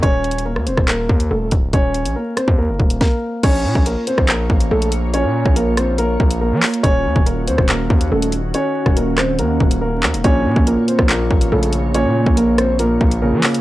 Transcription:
<<
  \new Staff \with { instrumentName = "Ambient pad" } { \time 4/4 \key bes \minor \tempo 4 = 141 r1 | r1 | <bes f' des''>1~ | <bes f' des''>1 |
<ees des' ges'>1~ | <ees des' ges'>1 | <bes f' des''>1~ | <bes f' des''>1 | }
  \new Staff \with { instrumentName = "Grand piano" } { \time 4/4 \key bes \minor <des' des''>4 <bes bes'>8 <c' c''>8 <bes bes'>4 <a a'>8 r8 | <des' des''>4 <bes bes'>8 <c' c''>8 <bes bes'>4 <bes bes'>4 | <des' des''>4 <bes bes'>8 <c' c''>8 <bes bes'>4 <a a'>8 r8 | <des' des''>4 <bes bes'>8 <c' c''>8 <bes bes'>4 <bes bes'>4 |
<des' des''>4 <bes bes'>8 <c' c''>8 <bes bes'>4 <a a'>8 r8 | <des' des''>4 <bes bes'>8 <c' c''>8 <bes bes'>4 <bes bes'>4 | <des' des''>4 <bes bes'>8 <c' c''>8 <bes bes'>4 <a a'>8 r8 | <des' des''>4 <bes bes'>8 <c' c''>8 <bes bes'>4 <bes bes'>4 | }
  \new Staff \with { instrumentName = "Felt piano" } { \clef bass \time 4/4 \key bes \minor r1 | r1 | r1 | r1 |
r1 | r1 | bes,8 bes,8 bes,4 bes,4 des4 | bes,8 bes,8 bes,4 bes,4 des4 | }
  \new Staff \with { instrumentName = "808-style bass" } { \clef bass \time 4/4 \key bes \minor ees,,4~ ees,,16 ees,16 ees,,16 ees,,8. ees,8 ees,,8 des,,8 | ees,,8. bes,,16 r8. ees,8 ges,,16 ees,,8 r4 | bes,,8 bes,16 bes,,8 r8 bes,,8. a,,8 bes,,4~ | bes,,16 bes,8 bes,,4.~ bes,,16 bes,,8. f16 r8 |
ees,,8 ees,16 ees,,8. ees,16 ees,,8. ees,8 ees,,4 | r8. ees,,4~ ees,,16 ees,8 ees,,4 ees,16 ees,,16 | bes,,8 bes,16 bes,,8 r8 bes,,8. a,,8 bes,,4~ | bes,,16 bes,8 bes,,4.~ bes,,16 bes,,8. f16 r8 | }
  \new DrumStaff \with { instrumentName = "Drums" } \drummode { \time 4/4 \tuplet 3/2 { <hh bd>16 r16 r16 hh16 hh16 hh16 } r16 ss16 hh16 <bd ss>16 <hc hh>8 bd16 hh16 r8 <hh bd>8 | <hh bd>8 hh16 hh16 r8 <hh ss>16 bd16 r8 bd16 hh16 <bd sn>4 | <cymc hh bd>8. bd16 hh8 hh16 <bd ss>16 <hc hh>8 bd16 hh16 r16 hh16 hh8 | hh8. bd16 hh8 <hh ss>8 hh8 bd16 hh16 r8 <hc hho>16 hh16 |
<hh bd>8. bd16 hh8 hh16 <bd ss>16 <hc hh>8 bd16 hh16 r16 hh16 hh8 | hh8. <bd ss>16 hh8 <hc hh ss>8 hh8 bd16 hh16 r8 hc16 hh16 | <hh bd>8. bd16 hh8 hh16 <bd ss>16 <hc hh>8 bd16 hh16 r16 hh16 hh8 | hh8. bd16 hh8 <hh ss>8 hh8 bd16 hh16 r8 <hc hho>16 hh16 | }
>>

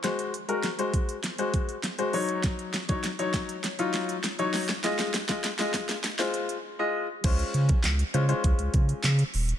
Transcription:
<<
  \new Staff \with { instrumentName = "Grand piano" } { \time 4/4 \key des \major \tempo 4 = 100 <aes ges' c''>8 r16 <aes ges' bes'>16 r16 <aes ges' c''>8 r8 <aes ges' c''>8 r8 <aes ges' c''>16 <ges ees' des''>8~ | <ges ees' des''>8 r16 <ges ees' des''>16 r16 <ges ees' des''>8 r8 <ges ees' f'>8 r8 <ges ees' des''>8 r16 | <aes f' ees''>8 r16 <aes f' ees''>16 r16 <aes f' ees''>8 r8 <aes f' c''>8 r8 <aes f' ees''>8 r16 | <aes des' f' c''>4 r8 <aes des' f' c''>16 <aes des' f' c''>4~ <aes des' f' c''>16 r4 | }
  \new Staff \with { instrumentName = "Sub bass" } { \clef bass \time 4/4 \key des \major r1 | r1 | r1 | des,8 des8 des,8 des8 des,16 des,16 des8 des8 ees,,8 | }
  \new DrumStaff \with { instrumentName = "Drums" } \drummode { \time 4/4 <hh sn>16 hh16 hh16 hh16 <hh sn>16 hh16 <hh bd>16 hh16 <hh sn>16 hh16 <hh bd>16 hh16 <hh sn>16 hh16 hho16 hh16 | <hh bd sn>16 hh16 <hh sn>16 <hh bd>16 <hh sn>16 hh16 <hh bd sn>16 hh16 <hh sn>16 hh16 <hh sn>16 hh16 <hh sn>16 hh16 <hho sn>16 sn16 | <hh sn>16 <hh sn>16 <hh sn>16 <hh bd sn>16 <hh sn>16 <hh sn>16 <hh bd sn>16 <hh sn>16 <hh sn>16 <hh sn>16 hh16 hh16 r4 | <cymc hh bd>16 hh16 hh16 <hh bd>16 <hc hh sn>16 hh16 hh16 hh16 <hh bd>16 hh16 <hh bd>16 hh16 <hc hh sn>16 hh16 hho16 hh16 | }
>>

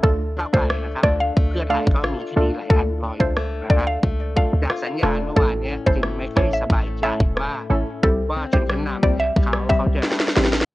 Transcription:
<<
  \new Staff \with { instrumentName = "Synth pluck" } { \time 4/4 \key d \minor \tempo 4 = 90 a'8 r16 c''16 r8 d''16 f''16 r8 f''16 r4 r16 | a'8 r16 c''16 r8 d''16 f''16 r8 f''16 r4 r16 | a'8 r16 c''16 r8 cis''16 e''16 r8 e''16 r4 r16 | a'8 r16 c''16 r8 d''16 e''16 r8 e''16 r4 r16 | }
  \new Staff \with { instrumentName = "Synth stab" } { \time 4/4 \key d \minor <a d' f' a'>16 r8 <a d' f' a'>16 r8 <a d' f' a'>16 r8. <a d' f' a'>16 r8. <a d' f' a'>16 r16 | <a d' f' a'>16 r8 <a d' f' a'>16 r8 <a d' f' a'>16 r8. <a d' f' a'>16 r8. <a d' f' a'>16 r16 | <a cis' e' a'>16 r8 <a cis' e' a'>16 r8 <a cis' e' a'>16 r8. <a cis' e' a'>16 r8. <a cis' e' a'>16 r16 | <g c' e' g'>16 r8 <g c' e' g'>16 r8 <g c' e' g'>16 r8. <g c' e' g'>16 r8. <g c' e' g'>16 r16 | }
  \new Staff \with { instrumentName = "Nylon-string guitar" } { \time 4/4 \key d \minor r8 d'8 a8 d'8 a8 d'8 f'8 d'8~ | d'8 d'8 a8 d'8 a8 d'8 f'8 d'8 | a,8 cis'8 a8 cis'8 a8 cis'8 e'8 cis'8 | r8 c'8 g8 c'8 g8 c'8 e'8 c'8 | }
  \new Staff \with { instrumentName = "808-style bass" } { \clef bass \time 4/4 \key d \minor d,8. cis,8. d,8 d,8. a,,8 r16 cis,16 r16 | d,8. cis,8. d,8 cis,8. d,16 r8 e,,8 | a,,8. g,,8. a,,8 a,,8. e,,8 r16 a,,16 r16 | c,8. b,,8. c,8 b,,8. c,16 r8 a,,8 | }
  \new DrumStaff \with { instrumentName = "Drums" } \drummode { \time 4/4 bd8. bd16 ss8 <bd ss>8 bd8. bd16 ss4 | bd8. bd16 ss8 bd8 bd8 bd8 ss8 ss8 | bd8. bd16 ss8 <bd ss>8 bd8. bd16 ss4 | bd8. bd16 ss8 bd8 bd16 ss16 bd8 sn32 sn32 sn32 sn32 sn32 sn32 sn32 sn32 | }
>>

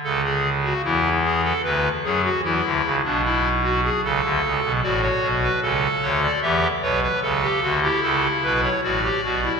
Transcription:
<<
  \new Staff \with { instrumentName = "Pipe organ" } { \time 3/4 \key a \mixolydian \tempo 4 = 75 << { r2. | r2. | d''16 cis''8 b'16 a'8 cis''16 d''16 e''8 cis''16 b'16 | r8. g'16 a'8 b'16 cis''16 d''4 | } \\ { a'16 gis'8 fis'16 e'8 gis'16 a'16 b'8 gis'16 fis'16 | e'8. d'16 e'8 fis'16 gis'16 a'4 | fis'4 r4 g'8 b'8 | a'16 g'16 fis'16 e'4~ e'16 fis'16 g'16 fis'16 e'16 | } >> }
  \new Staff \with { instrumentName = "Pipe organ" } { \clef bass \time 3/4 \key a \mixolydian <cis, cis>4 <e, e>4 <d, d>8 <fis, fis>8 | <e, e>16 <d, d>16 <cis, cis>16 <b,, b,>4~ <b,, b,>16 <cis, cis>16 <d, d>16 <cis, cis>16 <b,, b,>16 | <a,, a,>8 <b,, b,>8 <cis, cis>8 <d, d>8 <e, e>8 <b,, b,>8 | <cis, cis>8 <d, d>8 <cis, cis>8 <b,, b,>8 <a,, a,>8 <b,, b,>8 | }
>>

